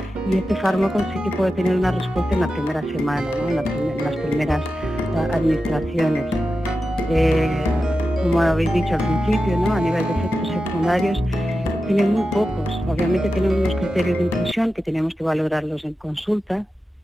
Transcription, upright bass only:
Already playing: G#1
0.48 D#2
0.99 E2
1.82 B1
2.15 C#2
2.32 D#2
3.16 A#1
3.65 A#1
4.49 D#2
4.82 A#1
4.98 G#1
5.82 D#2
6.32 G#1
7.15 C2
7.50 B1
7.66 C#2
8.49 G#1
8.98 B1
9.83 B2
10.16 F2
10.32 E2
11.16 B1
11.65 D#2
12.49 G#1
12.82 C2
12.99 C#2
13.82 F2
14.32 A#1

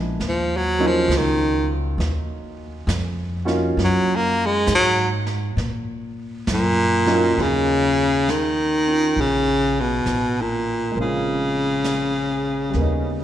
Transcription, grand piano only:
Already playing: G#3 A#3 B3 D4 E4
0.79 F#3 A#3 C#4 D#4 F4
3.45 A#3 C#4 D#4 F4 F#4
7.06 F#3 A#3 C#4 D#4 F4
7.35 F#3 A#3 C#4 D#4
7.41 F4
8.86 C#4 D#4 F4
10.91 G#3 A#3
10.97 C4 C#4
11.02 F4
12.70 G3 A#3
12.76 B3 C#4
12.81 D#4

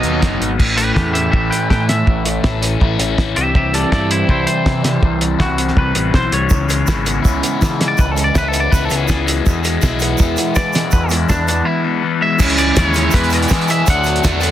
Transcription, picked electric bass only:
0.03 D#2
0.22 F#1
0.40 G#1
0.59 A1
0.96 E2
1.34 A1
1.70 A2
2.07 A1
2.44 A1
2.81 A1
2.99 A1
3.18 A1
3.37 C2
3.92 G2
4.29 C2
4.66 C3
5.03 C2
5.40 C2
5.77 C2
5.95 A1
6.14 B1
6.31 C2
6.51 C#2
6.88 G#1
7.25 C#2
7.62 C#3
7.98 C#2
8.36 C#2
8.73 C#2
8.91 C#2
9.09 C#2
9.46 E2
9.83 B1
10.19 E2
10.56 E3
10.93 E2
11.30 E2
12.40 C#2
12.77 D#2
13.14 E2
13.51 E3
13.88 D2
14.24 E2

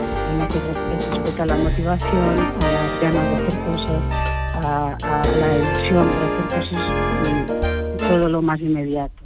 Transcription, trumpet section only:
2.01 G4 C5 D#5 A#5
2.62 G4 C5 D#5 A#5
4.11 G4 D5 D#5 A5
5.60 F4 A4 D5 A5
6.73 F4 A#4 D5 G#5
7.24 F4 A#4 D5 G#5
7.62 F4 D5 D#5 G5
7.99 F4 D5 D#5 A5

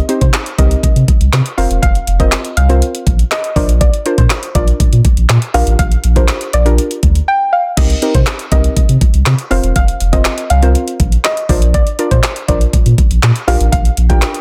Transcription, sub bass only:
0.21 C3
0.58 C2
0.83 C3
0.96 C3
1.20 C2
1.33 C3
1.58 F1
1.70 E1
1.83 F1
2.07 F1
2.57 C2
3.07 A#1
3.56 A#1
4.18 A#2
4.55 A#1
4.80 A#2
4.92 A#2
5.17 A#1
5.29 A#2
5.54 A#1
5.67 A1
5.79 A#1
6.04 A#1
6.54 A#1
7.03 D2
7.77 C2
8.15 C3
8.52 C2
8.77 C3
8.89 C3
9.14 C2
9.26 C3
9.51 F1
9.63 E1
9.76 F1
10.01 F1
10.50 C2
11.00 A#1
11.49 A#1
12.11 A#2
12.48 A#1
12.73 A#2
12.86 A#2
13.11 A#1
13.23 A#2
13.47 A#1
13.60 A1
13.73 A#1
13.97 A#1

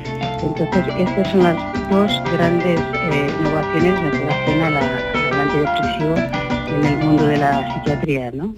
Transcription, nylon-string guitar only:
Already playing: D4 F4 A4
0.06 A3
0.24 A4
0.40 C3
0.59 F4
0.74 C3
0.92 D4
1.07 G3
1.25 D4
1.41 C3
1.58 E4
1.66 G4
1.75 C3
1.93 D4
2.09 G3
2.43 C3
2.60 D4
2.76 C3
2.93 C4
3.03 D4
3.11 G3
3.29 D4
3.44 C3
3.63 D4
3.79 C3
3.98 D4
4.15 G3
4.32 G4
4.49 C3
4.66 G4
4.83 C3
5.00 D4
5.17 G3
5.34 D4
5.50 C3
5.83 muted nylon-string guitar stroke
6.02 D4
6.17 G3
6.36 B4
6.52 C3
6.69 D4
6.86 C3
7.02 C4
7.20 A3
7.36 muted nylon-string guitar stroke
7.43 D4
7.54 C3
7.70 D4
7.87 C3

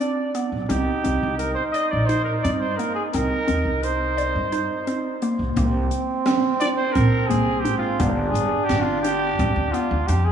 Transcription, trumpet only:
Already playing: D5
0.69 G4
1.38 A#4
1.55 C5
1.71 D#5
1.90 D5
2.06 C5
2.24 A#4
2.42 D5
2.59 C5
2.77 A#4
2.95 G#4
3.13 A#4
3.83 C5
6.60 D5
6.76 C5
6.92 A#4
7.27 G#4
7.60 G4
7.78 F4
8.29 G#4
8.64 G4
8.82 F4
9.01 G4
9.71 F4
10.07 G4
10.25 G#4

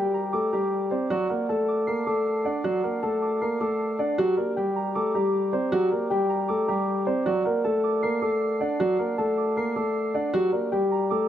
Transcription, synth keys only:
Already playing: G4 D5 G5 A#5 D6
0.14 A#5
0.33 D6
0.53 A#5
0.91 D5
1.10 D5
1.29 F#5
1.49 A5
1.68 D6
1.87 C7
2.06 D6
2.45 F#5
2.65 D5
2.83 F#5
3.02 A5
3.22 D6
3.42 C7
3.61 D6
3.99 F#5
4.18 G4
4.37 D5
4.56 G5
4.76 A#5
4.95 D6
5.15 A#5
5.53 D5
5.72 G4
5.91 D5
6.10 G5
6.30 A#5
6.48 D6
6.68 A#5
7.07 D5
7.26 D5
7.45 F#5
7.64 A5
7.84 D6
8.03 C7
8.22 D6
8.61 F#5
8.80 D5
8.99 F#5
9.18 A5
9.38 D6
9.57 C7
9.76 D6
10.15 F#5
10.34 G4
10.53 D5
10.72 G5
10.91 A#5
11.10 D6

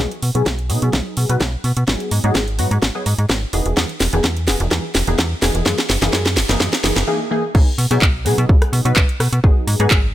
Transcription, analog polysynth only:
0.00 F#3 B3 D#4 G#4
0.35 F#3 B3 D#4 G#4
0.69 F#3 B3 D#4 G#4
1.29 F#3 B3 D#4 B4
1.88 F#3 B3 D#4 G#4
2.24 F#3 B3 D#4 G#4
2.58 F#3 B3 D#4 F#4
2.95 F#3 B3 D#4 G#4
3.53 E3 B3 D#4 G#4
3.77 E3 B3 D#4 G#4
4.13 E3 B3 D#4 G#4
4.47 E3 B3 D#4 G#4
4.71 E3 B3 D#4 G#4
5.07 E3 B3 D#4 G#4
5.41 E3 B3 D#4 G#4
5.66 E3 A#3 D#4 G#4
6.02 E3 A#3 D#4 G#4
6.13 E3 A#3 D#4 G#4
6.49 E3 A#3 D#4 G#4
6.60 E3 A#3 D#4 G#4
6.84 E3 A#3 D#4 G#4
7.07 E3 A#3 D#4 G#4
7.31 E3 A#3 D#4 G#4
7.54 F#3 B3 D#4 G#4
7.91 F#3 B3 D#4 G#4
8.25 F#3 B3 D#4 G#4
8.85 F#3 B3 D#4 B4
9.44 F#3 B3 D#4 G#4
9.80 F#3 B3 D#4 G#4

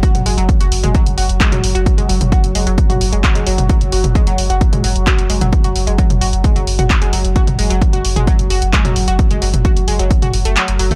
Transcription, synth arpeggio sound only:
0.03 F#4
0.26 G#3
0.37 F#3
0.61 F#4
0.83 G#3
0.95 F#3
1.18 F#4
1.40 G#3
1.52 F#3
1.75 F#4
1.98 G#3
2.09 F#3
2.32 F#4
2.55 G#3
2.67 F#3
2.89 F#4
3.12 G#3
3.24 F#3
3.35 G#3
3.47 F#3
3.69 F#3
3.92 F#4
4.15 G#3
4.27 F#3
4.50 F#4
4.73 G#3
4.84 F#3
5.07 F#4
5.30 G#3
5.41 F#3
5.64 F#4
5.87 G#3
5.98 F#3
6.21 F#4
6.44 G#3
6.56 F#3
6.79 F#4
7.02 G#3
7.13 F#3
7.36 F#4
7.59 G#3
7.70 F#3
7.93 F#4
8.16 G#3
8.27 F#3
8.50 F#4
8.73 G#3
8.85 F#3
9.08 F#4
9.31 G#3
9.42 F#3
9.65 F#4
9.88 G#3
9.99 F#3
10.22 F#4
10.45 A3
10.56 F#3
10.79 F#3
10.91 A3

